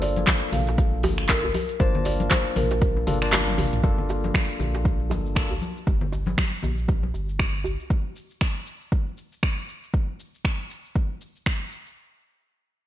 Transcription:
Already playing: sub bass G1, tine electric piano A#3 D4 F4 A4
0.02 marimba D5, open hi-hat, djembe slap, djembe tone, shaker
0.16 closed hi-hat, muted conga, high conga, shaker
0.27 finger snap, kick, clap, closed hi-hat, high conga, djembe tone, shaker
0.52 sub bass A#1, marimba F5, open hi-hat, mid tom, muted conga, djembe tone, low conga, shaker
0.67 closed hi-hat, djembe slap, shaker
0.78 kick, closed hi-hat, djembe tone, shaker
0.94 muted conga
1.03 sub bass G1, open hi-hat, djembe slap, high conga, djembe tone, djembe bass, shaker
1.18 finger snap, closed hi-hat, shaker
1.29 tine electric piano A#3 D4 F4 A4, marimba A#4, finger snap, kick, clap, closed hi-hat, muted conga, djembe tone, shaker
1.44 djembe bass
1.54 open hi-hat, high conga, djembe tone, shaker
1.69 closed hi-hat, shaker
1.79 sub bass G1, tine electric piano A#3 D4 F4 A5, marimba C5, kick, closed hi-hat, muted conga, djembe tone, high conga, shaker
1.95 low conga
2.04 marimba D5, open hi-hat, djembe slap, djembe tone, shaker
2.20 closed hi-hat, muted conga, high conga, shaker
2.30 marimba C5, finger snap, kick, clap, closed hi-hat, djembe tone, high conga, shaker
2.56 sub bass A#1, marimba A#4, open hi-hat, mid tom, muted conga, djembe tone, low conga, shaker
2.71 closed hi-hat, djembe slap, shaker
2.82 kick, closed hi-hat, djembe tone, shaker
2.96 muted conga, high conga
3.07 sub bass G1, tine electric piano A#3 D4 F4 A4, open hi-hat, mid tom, djembe tone, shaker
3.22 tine electric piano A#3 D4 F4 A5, finger snap, closed hi-hat, shaker
3.33 finger snap, clap, closed hi-hat, high tom, muted conga, djembe tone, shaker
3.48 high tom
3.58 open hi-hat, mid tom, djembe tone, djembe bass, shaker
3.73 sub bass A#1, closed hi-hat, mid tom, shaker
3.84 sub bass G1, tine electric piano A#3 D4 F4 A4, kick, muted conga, high conga, djembe tone, shaker
3.98 low conga
4.09 djembe slap, djembe tone, shaker
4.24 muted conga, high conga, shaker
4.34 finger snap, kick, high conga, djembe tone, shaker
4.59 sub bass A#1, muted conga, djembe tone, low conga, shaker
4.75 djembe slap, shaker
4.84 kick, djembe tone, shaker
5.00 muted conga
5.10 sub bass G1, djembe slap, djembe tone, high conga, djembe bass, shaker
5.26 shaker
5.35 tine electric piano A#3 D4 F4 A4, finger snap, kick, muted conga, djembe tone, shaker
5.51 djembe bass
5.62 high conga, djembe tone, shaker
5.77 shaker
5.87 sub bass G1, kick, muted conga, high conga, djembe tone, shaker
6.01 low conga
6.12 djembe slap, djembe tone, shaker
6.26 muted conga, high conga, shaker
6.38 finger snap, kick, high conga, djembe tone, shaker
6.62 sub bass A#1, muted conga, djembe tone, low conga, shaker
6.78 shaker
6.88 kick, djembe tone, shaker
7.03 muted conga, high conga
7.14 sub bass G1, djembe tone, shaker
7.29 shaker
7.39 finger snap, kick, muted conga, djembe tone, shaker
7.64 djembe tone, djembe bass, shaker
7.80 shaker
7.90 kick, shaker
8.16 shaker
8.30 shaker
8.41 finger snap, kick, shaker
8.67 shaker
8.81 shaker
8.92 kick, shaker
9.17 shaker
9.32 shaker
9.43 finger snap, kick, shaker
9.69 shaker
9.84 shaker
9.94 kick, shaker
10.20 shaker
10.34 shaker
10.45 finger snap, kick, shaker
10.71 shaker
10.85 shaker
10.96 kick, shaker
11.21 shaker
11.36 shaker
11.46 finger snap, kick, shaker
11.72 shaker
11.87 shaker

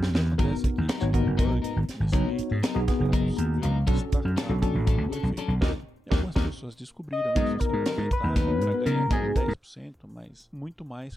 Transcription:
0.03 snare
0.14 slap bass E2, snare
0.38 slap bass G#1, clean electric guitar F#3 B3 D#4 A#4, tine electric piano B3 D#4 F#4 A#4, kick, closed hi-hat
0.64 muted slap bass stroke, kick, closed hi-hat
0.78 slap bass D#2
0.88 clean electric guitar F#3 B3 D#4 A#4, snare, closed hi-hat
1.01 slap bass G#1, tine electric piano B3 D#4 F#4 C#5
1.13 tine electric piano B3 D#4 F#4 A#4, clean electric guitar B3 D#4 A#4, kick, closed hi-hat
1.26 slap bass F#1
1.37 clean electric guitar F#3 B3 D#4 A#4, kick, closed hi-hat
1.51 slap bass B1
1.62 clean electric guitar B3 D#4 A#4, muted slap bass stroke, closed hi-hat
1.76 slap bass G#1
1.88 muted slap bass stroke, snare, closed hi-hat
2.00 slap bass G#1
2.12 slap bass F#1, clean electric guitar F#3 B3 D#4 A#4, tine electric piano B3 D#4 F#4 C#5, kick, closed hi-hat
2.39 muted slap bass stroke, closed hi-hat
2.51 slap bass G#2
2.63 clean electric guitar F#3 B3 D#4 A#4, snare, closed hi-hat
2.75 slap bass B1, tine electric piano B3 D#4 F#4 G#4
2.88 tine electric piano B3 D#4 F#4 G#4, kick, snare, closed hi-hat
3.00 slap bass F#1
3.13 clean electric guitar F#3 B3 D#4 A#4, kick, closed hi-hat
3.37 slap bass D#2, tine electric piano A#5, closed hi-hat
3.62 slap bass C#2, clean electric guitar F#3 B3 D#4 A#4, tine electric piano F5, closed hi-hat
3.87 slap bass B1, clean electric guitar F#3 C#4 D4 A4, tine electric piano C#4 D4 F#4 A4, kick, closed hi-hat
4.12 muted slap bass stroke, kick, closed hi-hat
4.25 slap bass F#2
4.37 clean electric guitar F#3 C#4 D4 A4, snare, closed hi-hat
4.49 slap bass B1, tine electric piano C#4 D4 F#4 A4
4.62 tine electric piano C#4 D4 F#4 A4, clean electric guitar C#4 D4 A4, kick, closed hi-hat
4.75 slap bass A1
4.87 clean electric guitar F#3 C#4 D4 A4, kick, closed hi-hat
4.98 slap bass D2
5.11 clean electric guitar C#4 D4 A4, muted slap bass stroke, closed hi-hat
5.23 slap bass B1
5.36 clean electric guitar F#3 C#4 D4 A4, muted slap bass stroke, closed hi-hat
5.48 slap bass B1
5.61 slap bass D#2, clean electric guitar A#3 C#4 D#4, tine electric piano D#4 G4 A#4, kick, snare
6.11 slap bass D#2, clean electric guitar A#3 C#4 D#4, tine electric piano D#4 G4 A#4, kick, snare
6.36 slap bass D#2, clean electric guitar A#3 C#4 D#4, tine electric piano D#4 G4 A#4, kick, snare
7.13 analog synth lead D#5
7.35 slap bass G#2, clean electric guitar F#3 B3 D#4 A#4, tine electric piano B3 D#4 F#4 A#4, kick, closed hi-hat
7.60 analog synth lead A#4, kick, closed hi-hat
7.73 slap bass G#2
7.86 clean electric guitar F#3 B3 D#4 A#4, snare, closed hi-hat
7.98 slap bass G#2
8.11 analog synth lead B4, kick, closed hi-hat
8.24 slap bass D#2
8.36 clean electric guitar F#3 B3 D#4 A#4, analog synth lead B4, kick, snare, closed hi-hat
8.47 tine electric piano B3 D#4 F#4 C#5
8.61 slap bass G#2, closed hi-hat
8.73 tine electric piano B3 D#4 F#4 A#4
8.86 slap bass C#3, clean electric guitar F#3 B3 D#4 A#4, analog synth lead A#4, closed hi-hat
9.10 slap bass G#2, clean electric guitar F#3 B3 D#4 A#4, tine electric piano B3 D#4 F#4 G#4, analog synth lead G#4, kick, closed hi-hat
9.36 analog synth lead A#4, kick, closed hi-hat
9.48 slap bass G#2

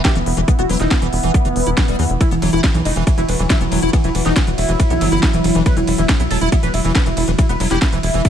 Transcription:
Already playing: ambient pad E3 E4
0.05 acid bass F#3, analog synth lead G4, kick, snare, closed hi-hat
0.16 analog synth bass E1, acid bass E3, analog synth lead B3, closed hi-hat
0.26 analog synth bass E1, analog synth lead B3, open hi-hat
0.37 analog synth bass E1, acid bass E3, closed hi-hat
0.48 acid bass E3, analog synth lead B3, kick, closed hi-hat
0.59 analog synth bass E1, acid bass B3, analog synth lead F#4, closed hi-hat
0.69 analog synth bass E1, acid bass F#3, analog synth lead B3, open hi-hat
0.80 analog synth bass E1, analog synth lead D#4, snare, closed hi-hat
0.91 analog synth lead B3, acid bass B3, kick, snare, closed hi-hat
1.02 analog synth bass E1, acid bass E3, analog synth lead B3, closed hi-hat
1.13 analog synth bass E1, analog synth lead B3, open hi-hat
1.23 analog synth bass E1, acid bass E3, closed hi-hat
1.34 acid bass F#3, kick, closed hi-hat
1.45 analog synth bass F#1, acid bass E3, closed hi-hat
1.56 analog synth bass E1, open hi-hat
1.67 analog synth bass E1, acid bass E4, closed hi-hat
1.77 acid bass E3, kick, snare, closed hi-hat
1.88 analog synth bass E1, acid bass G3, closed hi-hat
1.99 analog synth bass E2, acid bass E3, open hi-hat
2.10 analog synth bass E1, closed hi-hat
2.21 acid bass E3, ambient pad F#3, analog synth lead E4, kick, closed hi-hat, ride
2.31 analog synth bass E1, analog synth lead E3, acid bass B3, closed hi-hat
2.42 analog synth bass E1, analog synth lead E3, acid bass F#3, open hi-hat, ride
2.53 analog synth bass E1, analog synth lead E3, acid bass E4, closed hi-hat
2.64 acid bass B3, kick, snare, closed hi-hat, ride
2.75 analog synth bass B1, analog synth lead E3, acid bass E3, closed hi-hat
2.85 analog synth bass E1, analog synth lead D#4, open hi-hat, ride
2.96 analog synth bass E1, analog synth lead E3, acid bass E3, closed hi-hat
3.07 analog synth lead E3, acid bass F#3, kick, closed hi-hat, ride
3.18 analog synth bass E1, acid bass E3, analog synth lead E4, closed hi-hat
3.28 analog synth bass E1, analog synth lead E3, open hi-hat, ride
3.39 analog synth bass E1, analog synth lead E3, acid bass E3, closed hi-hat
3.50 acid bass E3, analog synth lead E4, kick, snare, closed hi-hat, ride
3.61 analog synth bass E1, analog synth lead E3, acid bass B3, closed hi-hat
3.72 analog synth bass E1, analog synth lead E3, acid bass F#3, open hi-hat, ride
3.82 analog synth bass E1, acid bass E4, closed hi-hat
3.93 analog synth lead E3, acid bass B3, kick, closed hi-hat, ride
4.04 analog synth bass E1, acid bass E3, analog synth lead E4, closed hi-hat
4.15 analog synth bass E1, analog synth lead E3, open hi-hat, ride
4.26 analog synth bass E1, acid bass E3, analog synth lead D#4, snare, closed hi-hat
4.36 analog synth lead E3, acid bass F#3, kick, snare, closed hi-hat, ride
4.47 analog synth bass E1, acid bass E3, analog synth lead E3, closed hi-hat
4.58 analog synth bass E1, analog synth lead E4, open hi-hat, ride
4.69 analog synth bass E1, acid bass E3, closed hi-hat
4.80 acid bass E3, kick, closed hi-hat, ride
4.90 analog synth bass B1, acid bass B3, closed hi-hat
5.01 analog synth bass G1, acid bass F#3, open hi-hat, ride
5.12 analog synth bass G1, acid bass E4, closed hi-hat
5.23 acid bass B3, kick, snare, closed hi-hat, ride
5.34 analog synth bass E1, acid bass E3, closed hi-hat
5.44 analog synth bass E1, open hi-hat, ride
5.55 analog synth bass E1, acid bass E3, closed hi-hat
5.66 acid bass F#3, analog synth lead B4, kick, closed hi-hat, ride
5.77 analog synth bass E1, acid bass E3, analog synth lead E4, closed hi-hat
5.87 analog synth bass E1, analog synth lead E4, open hi-hat, ride
5.98 analog synth bass E1, acid bass E3, analog synth lead E4, closed hi-hat
6.09 acid bass E3, kick, snare, closed hi-hat, ride
6.20 analog synth bass B1, acid bass B3, analog synth lead E4, closed hi-hat
6.31 analog synth bass E1, acid bass F#3, analog synth lead A4, open hi-hat, ride
6.41 analog synth bass E1, analog synth lead E4, acid bass E4, closed hi-hat
6.52 acid bass B3, analog synth lead E4, kick, closed hi-hat, ride
6.63 analog synth bass E1, acid bass E3, analog synth lead B4, closed hi-hat
6.74 analog synth bass E1, analog synth lead E4, open hi-hat, ride
6.85 analog synth bass E1, acid bass E3, analog synth lead E4, closed hi-hat
6.95 acid bass F#3, analog synth lead B4, kick, snare, closed hi-hat, ride
7.06 analog synth bass E1, acid bass E3, analog synth lead E4, closed hi-hat
7.17 analog synth bass E1, analog synth lead E4, open hi-hat, ride
7.28 analog synth bass E1, acid bass E3, closed hi-hat
7.39 acid bass E3, analog synth lead E4, kick, closed hi-hat, ride
7.49 analog synth bass E1, acid bass B3, analog synth lead B4, closed hi-hat
7.60 analog synth bass E1, acid bass F#3, analog synth lead E4, open hi-hat, ride
7.71 analog synth bass E1, acid bass E4, analog synth lead G4, snare, closed hi-hat
7.82 acid bass B3, analog synth lead E4, kick, snare, closed hi-hat, ride
7.92 analog synth bass E1, acid bass E3, analog synth lead E4, closed hi-hat
8.03 analog synth bass E1, analog synth lead E4, open hi-hat, ride
8.14 analog synth bass E1, acid bass E3, closed hi-hat
8.25 acid bass F#3, kick, closed hi-hat, ride

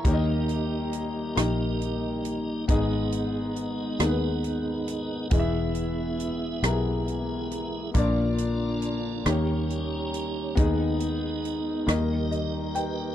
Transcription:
Already playing: french horn section A#3, tonewheel organ E4 C#5, upright piano E5 A#5
0.04 fingered electric bass D#2, french horn section D#3 G3 D#4, upright piano D#3 A#3 D#4 G4 C#5, tonewheel organ A#3 D#4 G4 D#5, kick, closed hi-hat
0.13 upright piano D#5
0.49 closed hi-hat
0.93 closed hi-hat
1.36 fingered electric bass A#1, upright piano A#3 D#4 G4 D#5, cross-stick, closed hi-hat
1.81 closed hi-hat
2.25 closed hi-hat
2.68 fingered electric bass G#1, upright piano G#2 B3 D#4 G#4 D#5, french horn section G#3 B3, tonewheel organ B3 D#4 G#4 D5, kick, closed hi-hat
2.75 tonewheel organ D#5
3.12 closed hi-hat
3.56 closed hi-hat
3.99 fingered electric bass D#2, upright piano B3 D#4 G#4 A#4, cross-stick, closed hi-hat
4.09 upright piano B4
4.44 closed hi-hat
4.88 closed hi-hat
5.30 fingered electric bass E1, upright piano E3 B3 E4 G#4 D#5, french horn section E3 E4, tonewheel organ B3 E4 G#4 E5, kick, closed hi-hat
5.39 upright piano E5
5.75 closed hi-hat
6.20 closed hi-hat
6.63 fingered electric bass B1, upright piano B3 E4 G4 A#4, cross-stick, closed hi-hat
6.71 upright piano G#4
7.07 tonewheel organ G#5, closed hi-hat
7.51 tonewheel organ E5, closed hi-hat
7.94 fingered electric bass A#1, upright piano A#2 A#3 D4 F4 D5, french horn section D3 F3 A#3 D4, tonewheel organ A#3 D4 F4 D5, kick, closed hi-hat
8.38 closed hi-hat
8.82 closed hi-hat
9.25 fingered electric bass D#2, french horn section D#3 G3 C#4, upright piano D#3 A#3 D#4 G4 C#5, tonewheel organ A#3 D#4 G4 C#5, cross-stick, closed hi-hat
9.70 closed hi-hat
10.14 closed hi-hat
10.55 fingered electric bass D#2, upright piano D#3 B3 D#4 G#4 D#5, french horn section D#3 G#3 B3 D#4, tonewheel organ B3 D#4 G#4 D#5, kick, closed hi-hat
11.00 closed hi-hat
11.45 closed hi-hat
11.87 fingered electric bass D#2, upright piano D#3 A#3 D#4 G4 D#5, french horn section G3, tonewheel organ D#4 G4 A#4 D#5, cross-stick, closed hi-hat
12.31 upright piano D#5, closed hi-hat
12.75 tonewheel organ D#4 A#4 B4, upright piano G5, closed hi-hat

